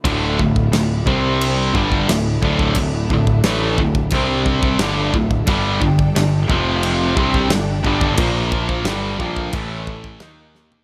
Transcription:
<<
  \new Staff \with { instrumentName = "String section" } { \time 4/4 \key d \minor \tempo 4 = 89 <d a e' f'>4. <c g d' c''>4 <d a d' e'>4.~ | <d a d' e'>2 <c g d' c''>4 <d a e' f'>4 | <g d' a' g''>4. <f c' g' f''>4 <g d' a' g''>4. | <bes f' c'' bes''>4 <g d' a' g''>4 <a e' a' a''>4 <ees bes f' ees''>4 | }
  \new Staff \with { instrumentName = "Distorted electric guitar" } { \clef bass \time 4/4 \key d \minor <d, a, d>8 <d, a,>8 <d, a,>8 <c g c'>4 <g, d g>8 <d, a,>8 <d, a, d>8 | <d, a,>8 <d, a,>8 <a, e a>8 <d, a,>8 <c g c'>4 <g, d g>8 <d, a,>8 | <g, d g>8 <g, d>8 <g, d>8 <f, c f>4 <c g c'>8 <g, d>8 <g, d g>8 | <bes, f bes>4 <g, d g>8 <bes, f bes>8 <a, e a>4 <ees bes ees'>4 | }
  \new Staff \with { instrumentName = "Distorted electric guitar" } { \clef bass \time 4/4 \key d \minor <d, a, d>8 <d, a,>8 <d, a,>8 <c g c'>4 <g, d g>8 <d, a,>8 <d, a, d>8 | <d, a,>8 <d, a,>8 <a, e a>8 <d, a,>8 <c g c'>4 <g, d g>8 <d, a,>8 | <g, d g>8 <g, d>8 <g, d>8 <f, c f>4 <c g c'>8 <g, d>8 <g, d g>8 | <bes, f bes>4 <g, d g>8 <bes, f bes>8 <a, e a>4 <ees bes ees'>4 | }
  \new Staff \with { instrumentName = "Picked electric bass" } { \clef bass \time 4/4 \key d \minor d,,8 d,,8 d,,8 c,4 g,,8 d,,8 d,,8 | d,,8 d,,8 a,,8 d,,8 c,4 g,,8 d,,8 | g,,8 g,,8 g,,8 f,,4 c,8 g,,8 g,,8 | bes,,4 g,,8 bes,,8 a,,4 ees,4 | }
  \new DrumStaff \with { instrumentName = "Drums" } \drummode { \time 4/4 <cymc bd>8 bd16 bd16 <cymc sn>8 bd8 cymc8 bd16 bd16 <cymc sn>8 bd16 bd16 | <cymc bd>8 bd16 bd16 <cymc sn>8 bd16 bd16 <cymc bd>8 bd16 bd16 <cymc sn>8 bd16 bd16 | <cymc bd>8 bd16 bd16 <cymc sn>8 bd8 cymc8 bd16 bd16 <cymc sn>8 bd16 bd16 | <cymc bd>8 bd16 bd16 <cymc sn>8 bd16 bd16 <cymc bd>8 bd16 bd16 <cymc sn>8 sn16 tomfh16 | }
>>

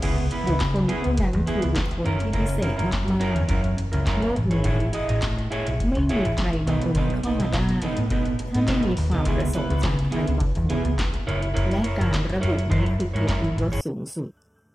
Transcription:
<<
  \new Staff \with { instrumentName = "Clean electric guitar" } { \time 4/4 \key cis \minor \tempo 4 = 104 <b e' gis'>16 r16 <b e' b'>16 <b e' b'>16 r8 <b e' gis'>16 r8. <b e' gis'>16 r8. <cis' e' ais'>16 r16 | <cis' e' ais'>16 r16 <cis' e' ais'>16 <cis' e' ais'>16 r8 <cis' e' ais'>16 r16 <cis' e' ais'>16 r8 <cis' e' ais'>16 <cis' e' ais'>16 r8 <e' gis' cis''>16 | <e' gis' cis''>16 r16 <e' gis' dis''>16 <e' gis' dis''>16 r8 <e' gis' cis''>16 r8. <e' gis' cis''>16 r8. <b dis' a'>16 r16 | <b dis' a'>16 r16 <b dis' a'>16 <b dis' a'>16 r8 <b dis' a'>16 r16 <b dis' a'>16 r8 <b dis' a'>16 <b dis' a'>16 r8 <b dis' a'>16 |
<b e' gis'>16 r16 <b e' b'>16 <b e' b'>16 r8 <b e' gis'>16 r8. <b e' gis'>16 r8. <e' ais' cis''>16 r16 | <e' ais' cis''>16 r16 <e' ais' cis''>16 <e' ais' cis''>16 r8 <e' ais' cis''>16 r16 <e' ais' cis''>16 r8 <e' ais' cis''>16 <e' ais' cis''>16 r8 <e' gis' cis''>16 | }
  \new Staff \with { instrumentName = "Picked electric bass" } { \clef bass \time 4/4 \key cis \minor cis,8 r16 cis,16 cis8 r16 cis,16 r16 e,16 r16 cis,16 r8 fis,,8 | fis,,8 r16 fis,,16 fis,8 r16 e,16 fis,8 r16 cis,16 fis,16 r16 a,,16 gis,,16 | a,,8 r16 a,,16 a,8 r16 b,,16 r16 cis,16 r16 a,,16 r8 b,,8 | b,,8 r16 b,,16 b,8 r16 a,16 b,8 r16 a,16 b,16 r16 dis,16 bis,,16 |
cis,8 r16 cis,16 cis8 r16 cis,16 r16 e,16 r16 cis,16 r8 fis,,8 | fis,,8 r16 fis,,16 r8 fis,8 fis,8 r16 gis,16 fis,16 r16 a,,16 gis,,16 | }
  \new DrumStaff \with { instrumentName = "Drums" } \drummode { \time 4/4 <cymc hh bd>16 hh16 hh16 hh16 <hc hh bd sn>16 hh16 hh16 hh16 <hh bd>16 hh16 hh16 hh16 <hc hh bd sn>16 hh16 hh16 hh16 | <hh bd>16 hh16 hh16 hh16 <hc hh bd sn>16 hh16 hh16 hh16 <hh bd>16 hh16 hh16 hh16 <hc hh bd sn>16 hh16 hh16 hh16 | <hh bd>16 hh16 hh16 hh16 <hc hh bd sn>16 hh16 hh16 hh16 <hh bd>16 hh16 hh16 hh16 <hc hh bd sn>16 hh16 hh16 hh16 | <hh bd>16 hh16 hh16 hh16 <hc hh bd sn>16 hh16 hh16 hh16 <hh bd>16 hh16 hh16 hh16 <hc hh bd sn>16 hh16 hho16 hh16 |
<hh bd>16 hh16 hh16 hh16 <hc hh bd sn>16 hh16 hh16 hh16 <hh bd>16 hh16 hh16 hh16 <hc hh bd sn>16 hh16 hh16 hh16 | <hh bd>16 hh16 hh16 hh16 <hc hh bd sn>16 hh16 hh16 hh16 <hh bd>16 hh16 hh16 hh16 <hc hh bd sn>16 hh16 hh16 hh16 | }
>>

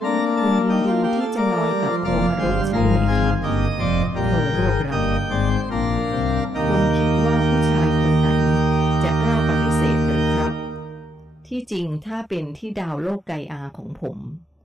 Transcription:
<<
  \new Staff \with { instrumentName = "Pipe organ" } { \time 3/4 \key ees \major \tempo 4 = 76 << { bes''8 a''8 g''8 f''8 d''4 | f''4 f''4 ees''4 | g''4 g''4 f''4 | <bes g' g''>2.~ |
<bes g' g''>2. | } \\ { d'4 ees'16 f'16 g'16 a'16 bes'4 | d''8 c''8 bes'8 aes'8 g'8 d''8 | bes'4 ees''8 d''16 c''16 bes'4 | bes'2.~ |
bes'2. | } >> }
  \new Staff \with { instrumentName = "Pipe organ" } { \clef bass \time 3/4 \key ees \major << { bes2 bes16 a16 g16 f16 | bes8 aes16 g16 f8 c'8 bes8 c'8 | g8 aes8 bes8 c'8 d'4 | ees'2.~ |
ees'2. | } \\ { r2. | <f,, f,>8 <g,, g,>8 <aes,, aes,>4 <g,, g,>8 <f,, f,>8 | <bes,, bes,>8 <aes,, aes,>8 <g,, g,>8 <aes,, aes,>8 <bes,, bes,>8 <c, c>8 | <ees, ees>2.~ |
<ees, ees>2. | } >> }
>>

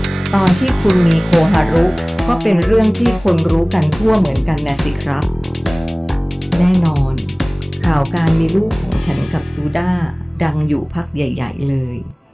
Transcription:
<<
  \new Staff \with { instrumentName = "Picked electric bass" } { \clef bass \time 4/4 \key fis \phrygian \tempo 4 = 138 fis,,4. g,,8 a,,4. a,8 | e,8 e,8 e4 fis,4 fis16 r16 fis,8~ | fis,4 ais,,4 a,,4 fis,,4 | e,,8 e,,8 e,4 fis,,4 fis,16 r16 fis,,8~ |
fis,,4 fis,,4 a,,4 a,,4 | e,,8 e,,2.~ e,,8~ | e,,1 | }
  \new DrumStaff \with { instrumentName = "Drums" } \drummode { \time 4/4 cymr8 cymr8 <cymr sn>8 <bd cymr>16 sn16 cymr8 cymr8 <cymr sn>8 <bd cymr>8 | <hh bd>8 hh16 hh16 <hh bd sn>8 hh8 <hh bd>8 hh16 <hh sn>16 <hh bd sn>8 hh16 hh16 | <hh bd>8 hh16 hh16 <hh bd sn>8 hh16 hh16 <hh bd>8 hh16 <hh sn>16 <hh bd sn>8 hh8 | <hh bd>8 hh16 hh16 <hh bd sn>8 hh8 <hh bd>8 hh16 hh16 <hh bd sn>8 hh16 hh16 |
<hh bd>8 hh16 hh16 <hh bd sn>8 hh16 hh16 <hh bd>8 hh16 <hh sn>16 <hh bd sn>8 hh8 | <bd sn>8 <cymc bd>8 r4 r4 r4 | r4 r4 r4 r4 | }
>>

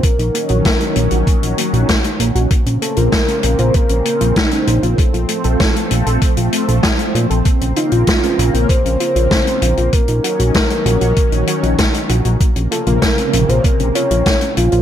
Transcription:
<<
  \new Staff \with { instrumentName = "Soft synth lead" } { \time 4/4 \key bes \minor \tempo 4 = 97 bes'4 bes'2 r4 | r8 a'16 bes'4 c''16 bes'4 ees'8. f'16 | a'2. r4 | r8 ees'16 f'4 bes'16 c''2 |
bes'4 bes'2 r4 | r8 a'16 bes'4 c''16 bes'8 des''4 f'8 | }
  \new Staff \with { instrumentName = "Synth arpeggio sound" } { \time 4/4 \key bes \minor bes16 ees'16 bes16 ges'16 bes16 ees'16 bes16 ges'16 bes16 ees'16 bes16 ges'16 bes16 ees'16 bes16 ges'16 | bes16 des'16 bes16 f'16 bes16 des'16 bes16 f'16 bes16 des'16 bes16 f'16 bes16 des'16 bes16 f'16 | a16 f'16 a16 a'16 a16 f'16 a16 a'16 a16 f'16 a16 a'16 a16 f'16 a16 a'16 | bes16 des'16 f'16 f'16 bes16 des'16 f'16 f'16 bes16 des'16 f'16 f'16 bes16 des'16 f'16 f'16 |
bes16 ees'16 ges'16 ges'16 bes16 ees'16 ges'16 ges'16 bes16 ees'16 ges'16 ges'16 bes16 ees'16 ges'16 ges'16 | bes16 des'16 f'16 f'16 bes16 des'16 f'16 f'16 bes16 des'16 f'16 f'16 bes16 des'16 f'16 f'16 | }
  \new Staff \with { instrumentName = "Analog synth pad" } { \clef bass \time 4/4 \key bes \minor << { des'1 | c'1~ | c'1~ | c'1 |
des'1 | c1 | } \\ { <ees ges>1 | <des bes>1 | <f a>1 | <des bes>1 |
<ees ges>1 | <des bes>1 | } >> }
  \new Staff \with { instrumentName = "Analog synth bass" } { \clef bass \time 4/4 \key bes \minor r16 bes,,16 r16 bes,,16 r8 bes,,16 bes,,16 r16 bes,,16 r16 bes,,16 r8 bes,,16 bes,,16 | r16 bes,,16 r16 bes,,16 r8 bes,,16 bes,,16 r16 bes,,16 r16 bes,,16 r8 bes,,16 bes,,16 | r16 bes,,16 r16 bes,,16 r8 bes,,16 bes,,16 r16 bes,,16 r16 bes,,16 r8 bes,16 bes,,16 | r16 bes,,16 r16 bes,,16 r8 bes,,16 bes,,16 r16 bes,,16 r16 bes,,16 r8 bes,,16 bes,,16 |
r16 bes,,16 r16 bes,,16 r8 bes,,16 bes,,16 r16 bes,,16 r16 bes,,16 r8 bes,,16 bes,,16 | r16 bes,,16 r16 bes,,16 r8 bes,,16 bes,,16 r16 bes,,16 r16 bes,,16 r8 bes,,16 bes,,16 | }
  \new DrumStaff \with { instrumentName = "Drums" } \drummode { \time 4/4 <hh bd>16 hh16 hh16 hh16 <hh bd sn>16 hh16 hh16 hh16 <hh bd>16 hh16 hh16 hh16 <hh bd sn>16 hh16 hh16 hh16 | <hh bd>16 hh16 hh16 hh16 <hh bd sn>16 hh16 hh16 hh16 <hh bd>16 hh16 hh16 hh16 <hh bd sn>16 hh16 hh16 hh16 | <hh bd>16 hh16 hh16 hh16 <hh bd sn>16 hh16 hh16 hh16 <hh bd>16 hh16 hh16 hh16 <hh bd sn>16 hh16 hh16 hh16 | <hh bd>16 hh16 hh16 hh16 <hh bd sn>16 hh16 hh16 hh16 <hh bd>16 hh16 hh16 hh16 <hh bd sn>16 hh16 hh16 hh16 |
<hh bd>16 hh16 hh16 hh16 <hh bd sn>16 hh16 hh16 hh16 <hh bd>16 hh16 hh16 hh16 <hh bd sn>16 hh16 hh16 hh16 | <hh bd>16 hh16 hh16 hh16 <hh bd sn>16 hh16 hh16 hh16 <hh bd>16 hh16 hh16 hh16 <hh bd sn>16 hh16 hh16 hh16 | }
>>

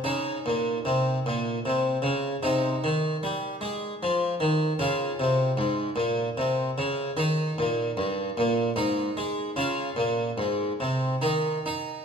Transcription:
<<
  \new Staff \with { instrumentName = "Harpsichord" } { \time 3/4 \key aes \major \tempo 4 = 75 ees'2. | ees'2. | f'2. | ees'2 ees'4 |
f'2 ees'4 | }
  \new Staff \with { instrumentName = "Harpsichord" } { \clef bass \time 3/4 \key aes \major des8 bes,8 c8 bes,8 c8 des8 | c8 ees8 g8 aes8 f8 ees8 | des8 c8 aes,8 bes,8 c8 des8 | ees8 bes,8 g,8 bes,8 aes,8 aes8 |
des8 bes,8 aes,8 c8 ees8 ees'8 | }
>>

